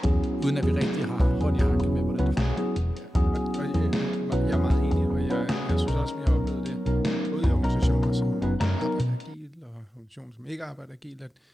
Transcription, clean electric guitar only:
X:1
M:4/4
L:1/16
Q:1/4=77
K:Elyd
V:1 name="Clean electric guitar"
[CFG]3 z4 [CFG] z4 [CFG]2 z2 | [CFG]3 z4 [CFG] z4 [CFG]2 [CDA]2- | [CDA]4 z3 [CDA] z4 [CDA]2 z2 |]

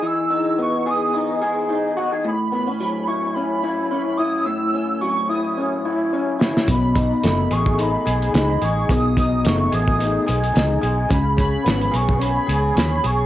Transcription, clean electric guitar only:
X:1
M:4/4
L:1/16
Q:"Swing 16ths" 1/4=108
K:Alyd
V:1 name="Clean electric guitar"
[E,B,DG]2 D2 B,2 G2 D2 G2 D2 F G | A,,2 B, C F,2 E2 C2 E2 C2 E2 | A,,2 C2 F,2 E2 C2 E2 C2 E2 | B,,2 D2 A,2 G2 D2 G2 D2 G2 |
B,,2 D2 A,2 G2 D2 G2 D2 G2 | C,2 C2 B,2 G2 C2 G2 C2 G2 |]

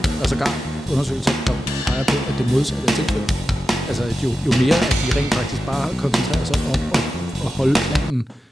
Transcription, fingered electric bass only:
X:1
M:4/4
L:1/8
Q:1/4=148
K:D#phr
V:1 name="Fingered electric bass" clef=bass
D,, D,, D,, D,, F,,, F,,, D,, C,, | C,, C,, C,, C,, C,, C,, C,, G,, | F,,, F,,, F,,, F,,, F,,, F,,, F,,, F,,, | G,,, G,,, G,,, G,,, B,,, B,,, B,,, E,, |
D,, D,, D,, ^E,, F,,, F,,, F,,, C,, |]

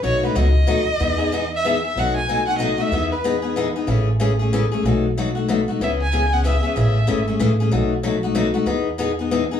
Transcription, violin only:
X:1
M:3/4
L:1/8
Q:"Swing" 1/4=188
K:Bmix
V:1 name="Violin"
c B d4- | d3 e2 e | f g2 f d e- | e B4 z |
z6 | z6 | e g2 f e2 | e3 z3 |
z6 | z6 |]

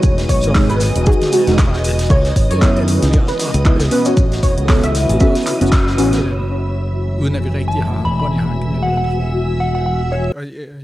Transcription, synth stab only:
X:1
M:4/4
L:1/16
Q:"Swing 16ths" 1/4=116
K:F#dor
V:1 name="Synth stab"
[G,DF]4 [G,DG] z3 [G,DF]2 [G,DF] [G,DF] z4 | z4 [B,DE]8 [B,DE] z [B,CB] [B,CF]- | [B,CF]4 [B,CA] z3 [B,CF]2 z [B,CF]3 [B,CF] z | z16 |
z16 |]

